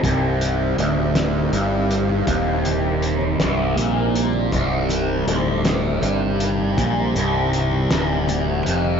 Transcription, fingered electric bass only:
X:1
M:6/8
L:1/8
Q:3/8=53
K:Cm
V:1 name="Fingered electric bass" clef=bass
C,,,2 D,,,2 G,,,2 | E,,,3 C,,, B,,,2 | C,,,2 D,,,2 G,,,2 | B,,, C,,,2 D,,,2 F,,, |]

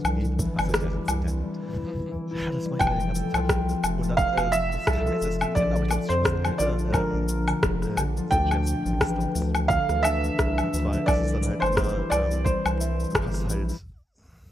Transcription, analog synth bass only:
X:1
M:4/4
L:1/16
Q:"Swing 16ths" 1/4=87
K:F
V:1 name="Analog synth bass" clef=bass
C,,2 z G,,,2 z C,,2 z8 | F,,,2 z C,,2 z F,,,2 z F,,,2 z C,, z F,,, z | B,,,2 z F,,2 z B,,,2 z B,,,2 z F,,, z B,,, z | D,,2 z A,,,2 z D,,2 z D,,2 z C,, z D,, z |
C,,2 z G,,,2 z C,,2 z C,,2 z G,,,2 B,,, z |]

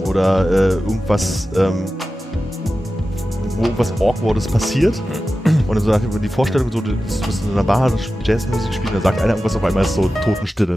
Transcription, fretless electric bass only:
X:1
M:4/4
L:1/16
Q:"Swing 16ths" 1/4=92
K:F#dor
V:1 name="Fretless electric bass" clef=bass
z2 F,,,4 z F,, z6 E,,, z | F,,, z F,,,4 z F,, E,,, z F,,, F,,, z B,,, z2 | z2 F,,,4 z F,, z2 A,,, F,,,2 z B,,, z | F,,, z F,,,4 z F,, E,,, z F,,, F,,, z B,,, z2 |]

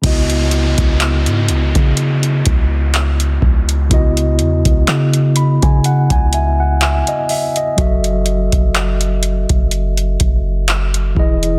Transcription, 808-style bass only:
X:1
M:4/4
L:1/16
Q:"Swing 16ths" 1/4=62
K:C#m
V:1 name="808-style bass" clef=bass
C,,3 C,,2 G,, C,, C,3 C,,4 C,,2 | C,,2 E,, C,, C,3 C,2 C,,4 z3 | F,,,3 F,,,4 F,,,3 F,,,4 E,,,2 |]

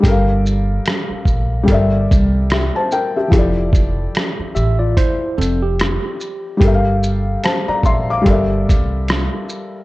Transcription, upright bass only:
X:1
M:4/4
L:1/16
Q:"Swing 16ths" 1/4=73
K:F
V:1 name="Upright bass" clef=bass
G,,,4 z2 B,,,2 G,,,2 C,,3 z3 | F,,,4 z2 A,,,2 z2 F,,,3 z3 | G,,,4 z2 B,,,2 G,,,2 C,,3 z3 |]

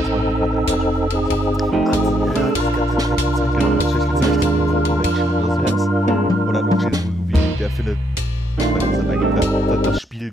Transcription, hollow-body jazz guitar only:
X:1
M:4/4
L:1/8
Q:"Swing" 1/4=96
K:Bb
V:1 name="Hollow-body jazz guitar"
z4 z [F,A,EG]2 [_A,CD] | z3 [_A,CD] z [A,CD]3 | z3 [_A,CD] z3 [F,B,E] | z3 [E,A,D]2 [E,A,D] z2 |]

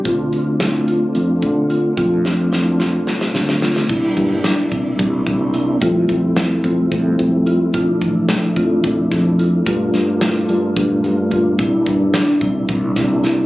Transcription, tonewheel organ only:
X:1
M:7/8
L:1/8
Q:1/4=109
K:Dm
V:1 name="Tonewheel organ"
[A,CDF]6- [A,CDF]- | [A,CDF]6- [A,CDF] | [G,B,DE]6- [G,B,DE] | [G,A,CE]6- [G,A,CE] |
[F,A,DE]6- [F,A,DE] | [A,B,DF]6- [A,B,DF] | [G,B,DE]6- [G,B,DE] |]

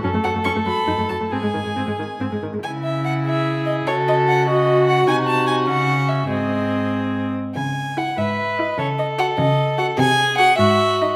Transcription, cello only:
X:1
M:6/8
L:1/16
Q:3/8=97
K:C#m
V:1 name="Cello" clef=bass
F,, F,, F,, F,, F,, F,, F,, z F,, F,, F,, F,, | G,, G,, G,, G,, G,, G,, G,, z G,, G,, G,, G,, | C,12 | C,12 |
^B,,6 C,6 | G,,8- G,,2 z2 | C,4- C, z G,,4- G,, z | C,4- C, z C,4- C, z |
^B,,4- B,, z G,,4- G,, z |]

